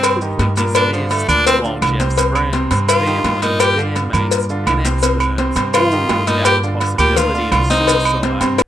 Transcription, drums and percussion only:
0.03 cowbell, high conga, low agogo, claves, maracas
0.21 high conga, maracas
0.39 cowbell, high conga, low agogo, maracas
0.57 cowbell, high conga, low agogo, maracas
0.75 cowbell, high conga, low agogo, claves, maracas
0.93 high conga, maracas
1.11 cowbell, high conga, low agogo, maracas
1.29 low conga, low agogo, claves, maracas
1.47 cowbell, high conga, maracas
1.65 high conga, maracas
1.82 cowbell, high conga, low agogo, claves, maracas
2.00 cowbell, high conga, maracas
2.18 cowbell, high conga, low agogo, maracas
2.35 high conga, low agogo, claves, maracas
2.53 cowbell, high conga, maracas
2.71 cowbell, low agogo, maracas
2.89 cowbell, high conga, low agogo, claves, maracas
3.07 high conga, maracas
3.24 cowbell, high conga, low agogo, maracas
3.42 cowbell, high conga, low agogo, maracas
3.60 cowbell, high conga, low agogo, claves, maracas
3.78 high conga, maracas
3.96 cowbell, high conga, low agogo, maracas
4.13 low conga, low agogo, claves, maracas
4.31 cowbell, high conga, maracas
4.49 high conga, maracas
4.67 cowbell, high conga, low agogo, claves, maracas
4.85 cowbell, high conga, maracas
5.03 cowbell, high conga, low agogo, maracas
5.20 high conga, low agogo, claves, maracas
5.38 cowbell, high conga, maracas
5.56 cowbell, high conga, low agogo, maracas
5.74 cowbell, high conga, low agogo, claves, maracas
5.91 high conga, maracas
6.09 cowbell, high conga, low timbale, low agogo, maracas
6.27 cowbell, high conga, low agogo, maracas
6.45 cowbell, high conga, low agogo, claves, maracas
6.63 high conga, maracas
6.80 cowbell, high conga, low agogo, maracas
6.98 low conga, low agogo, claves, maracas
7.17 cowbell, high conga, low conga, maracas
7.34 high conga, maracas
7.52 cowbell, high conga, low agogo, claves, maracas
7.70 cowbell, high conga, maracas
7.87 cowbell, low agogo, maracas
8.05 high conga, low agogo, claves, maracas
8.23 cowbell, high conga, maracas
8.41 cowbell, high conga, low agogo, maracas
8.58 cowbell, high bongo, low agogo, claves, maracas

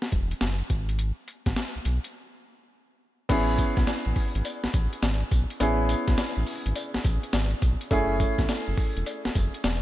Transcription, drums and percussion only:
0.02 snare
0.12 kick, closed hi-hat
0.31 closed hi-hat
0.41 snare, closed hi-hat
0.70 kick, closed hi-hat
0.89 closed hi-hat
0.99 closed hi-hat
1.28 closed hi-hat
1.46 kick, snare, closed hi-hat
1.56 snare, closed hi-hat
1.85 closed hi-hat
2.04 closed hi-hat
3.29 kick, closed hi-hat, crash, tambourine, cowbell
3.58 kick, closed hi-hat, tambourine
3.77 kick, snare, closed hi-hat
3.87 snare, closed hi-hat, tambourine, cowbell
4.16 kick, open hi-hat
4.35 closed hi-hat
4.45 closed hi-hat, tambourine, cowbell
4.64 snare
4.74 kick, closed hi-hat, tambourine
4.93 closed hi-hat
5.02 snare, closed hi-hat, tambourine, cowbell
5.31 kick, closed hi-hat, tambourine
5.50 closed hi-hat
5.60 closed hi-hat, tambourine, cowbell
5.89 closed hi-hat, tambourine
6.08 kick, snare, closed hi-hat
6.18 snare, closed hi-hat, tambourine, cowbell
6.47 open hi-hat
6.66 closed hi-hat
6.76 closed hi-hat, tambourine, cowbell
6.94 snare
7.05 kick, closed hi-hat, tambourine
7.23 closed hi-hat
7.33 snare, closed hi-hat, tambourine, cowbell
7.62 kick, closed hi-hat, tambourine
7.81 closed hi-hat
7.91 kick, closed hi-hat, tambourine, cowbell
8.20 kick, closed hi-hat, tambourine
8.38 kick, snare, closed hi-hat
8.49 snare, closed hi-hat, tambourine, cowbell
8.77 kick, open hi-hat
8.97 closed hi-hat
9.06 closed hi-hat, tambourine, cowbell
9.25 snare
9.35 kick, closed hi-hat, tambourine
9.54 closed hi-hat
9.64 snare, closed hi-hat, tambourine, cowbell

